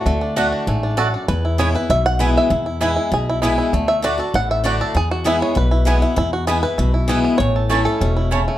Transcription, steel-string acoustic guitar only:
\new Staff \with { instrumentName = "Steel-string acoustic guitar" } { \time 4/4 \key e \mixolydian \tempo 4 = 196 << { r4 <d a d' fis'>4 r2 | r4 <e gis b e'>8 <b e'>8 r4 <e gis b e'>4 | r4 <e gis b e'>4 r4 <e gis b e'>4 | r4 <d a d' fis'>8 <d' fis'>8 r4 <d a d' fis'>4 |
r4 <e gis b e'>4 r4 <e gis b e'>8 <b e'>8 | r4 <e gis b e'>8 <b e'>8 r4 <e gis b e'>4 | r4 <e a cis' e'>8 <cis' e'>8 r2 | } \\ { d2 gis,4 fis,4 | e,2 b,2 | e,2 b,2 | d2 a,2 |
e,2 b,2 | e,2 b,2 | a,2 b,4 cis4 | } >> }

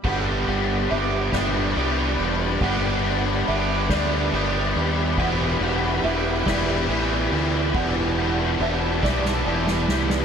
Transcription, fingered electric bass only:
\new Staff \with { instrumentName = "Fingered electric bass" } { \clef bass \time 6/8 \key g \major \tempo 4. = 47 g,,8 g,,8 g,,8 g,,8 c,8 e,,8 | g,,4 g,,8 d,8 g,,8 dis,8 | e,,8 e,,8 e,,8 e,,8 a,,8 d,8 | e,,4 e,,8 b,,8 e,,8 c,8 | }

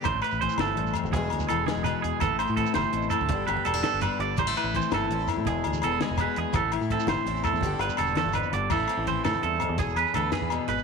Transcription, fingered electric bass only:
\new Staff \with { instrumentName = "Fingered electric bass" } { \clef bass \time 12/8 \key a \minor \tempo 4. = 111 a,,8 r16 a,,8 r16 g,,8 a,,8 r16 f,,16 e,,8 d,8 e,,8 r16 e,,8 r16 e,16 r16 | a,,8. a,8 r16 g,,16 r16 a,,8 r16 d,16 g,,8 g,,16 r16 e,,8 r16 g,,8 r16 g,,8 | a,,8 r16 a,,8 r16 g,,8 a,,8 r16 a,16 e,,8 d,8 e,,8 r16 e,,8 r16 e,16 r16 | a,,8. a,8 r16 g,,16 r16 a,,8 r16 e,16 g,,8 g,,16 r16 e,,8 r16 g,,8 r16 g,,8 |
a,,8 r16 a,,8. a,16 r16 e,8. e,16 e,,8 e,16 r16 d,8 r16 e,8 r16 gis,,8 | }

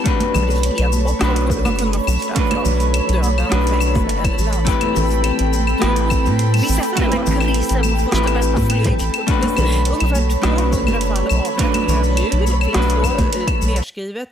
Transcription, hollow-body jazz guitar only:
\new Staff \with { instrumentName = "Hollow-body jazz guitar" } { \time 4/4 \key b \phrygian \tempo 4 = 104 <a cis' d' fis' b'>2 <a cis' d' fis' b'>2 | <a cis' d' fis' b'>2 <a cis' d' fis' b'>2 | <a c' e' g' b'>2 <a c' e' g' b'>2 | <a c' e' g' b'>2 <a c' e' g' b'>2 |
<a cis' d' fis' b'>2 <a cis' d' fis' b'>2 | <a cis' d' fis' b'>2 <a cis' d' fis' b'>2 | }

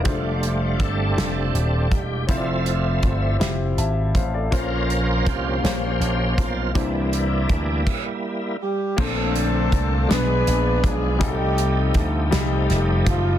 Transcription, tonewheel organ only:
<<
  \new Staff \with { instrumentName = "Tonewheel organ" } { \time 6/8 \key f \major \tempo 4. = 54 << { f'4 a'4. g'8 | f'4 r2 | bes'4 g'4. f'8 | e'2~ e'8 r8 |
<d bes c' aes' a'>4. <f b d' g' gis'>4. | <f a ees' g'>2. | } \\ { r4 <c' d'>4. r8 | a4. r4. | <des' f'>4 des'4. r8 | g2~ g8 r8 |
r2. | r2. | } >> }
  \new Staff \with { instrumentName = "Tonewheel organ" } { \time 6/8 \key f \major <g a d'>2. | <f c' e''>4. r4. | <f bes c''>2. | <e bes d'>4. r4. |
r2. | r2. | }
>>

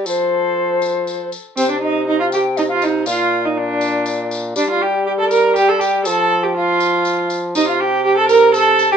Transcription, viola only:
\new Staff \with { instrumentName = "Viola" } { \time 3/4 \key c \dorian \tempo 4 = 120 a'2~ a'8 r8 | c'16 d'16 ees'8 ees'16 f'16 g'8 ees'16 f'16 ees'8 | f'8. ees'16 d'4. r8 | d'16 f'16 g'8 g'16 a'16 bes'8 g'16 a'16 g'8 |
a'8. g'16 f'4. r8 | ees'16 f'16 g'8 g'16 a'16 bes'8 a'8. g'16 | }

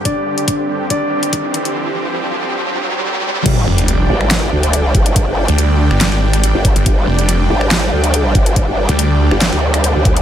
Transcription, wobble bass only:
\new Staff \with { instrumentName = "Wobble bass" } { \clef bass \time 4/4 \key c \minor \tempo 4 = 141 r1 | r1 | g,,8 r4 aes,,4 d,4 g,,8~ | g,,16 g,,8 r2 r8 g,,8 r16 |
g,,8 r4 aes,,4 d,4 g,,8~ | g,,16 g,,8 r4 g,,8 d,4 d,8. | }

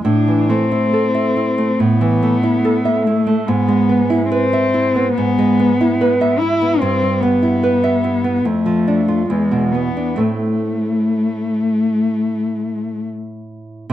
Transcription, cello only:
\new Staff \with { instrumentName = "Cello" } { \time 4/4 \key a \minor \tempo 4 = 70 d'8 c'4. b4. a8 | b4 c'4 b4. e'8 | c'8 b4. a4 gis8 b8 | a2. r4 | }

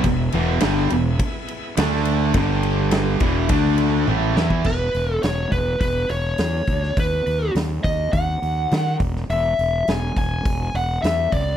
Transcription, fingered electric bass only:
\new Staff \with { instrumentName = "Fingered electric bass" } { \clef bass \time 4/4 \key b \dorian \tempo 4 = 104 e,,8 e,,8 g,,8 e,,8 r4 d,4 | g,,4. e,,8 d,4 a,,8 e,8 | e,,8 e,,8 e,,8 e,,8 e,,8 e,,8 e,8 d,8 | dis,8 dis,8 dis,8 dis,8 dis,8 dis,8 dis8 e,,8 |
e,,8 e,,8 e,,8 e,,8 e,,8 e,,8 e,8 cis,8 | }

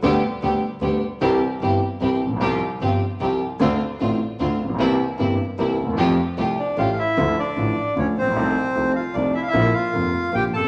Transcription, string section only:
\new Staff \with { instrumentName = "String section" } { \time 3/4 \key c \mixolydian \tempo 4 = 152 <b d' g'>8 r8 <b d' g'>8 r8 <b d' g'>8 r8 | <c' e' g'>8 r8 <c' e' g'>8 r8 <c' e' g'>8 r8 | <c' f' g'>8 r8 <c' f' g'>8 r8 <c' f' g'>8 r8 | <c' d' f'>8 r8 <c' d' f'>8 r8 <c' d' f'>8 r8 |
<bes c' e'>8 r8 <bes c' e'>8 r8 <bes c' e'>8 r8 | <a f' g'>8 r8 <a f' g'>8 r8 <a cis' g'>8 r8 | \key d \minor r2. | r2. |
r2. | }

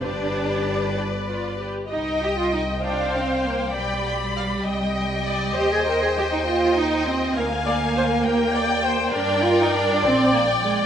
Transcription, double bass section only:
\new Staff \with { instrumentName = "Double bass section" } { \clef bass \time 6/8 \key c \minor \tempo 4. = 67 g,,2~ g,,8 r8 | c,2. | b,,4. c,4. | ees,2. |
d,4. ees,4. | \key g \phrygian g,4. bes,,4. | }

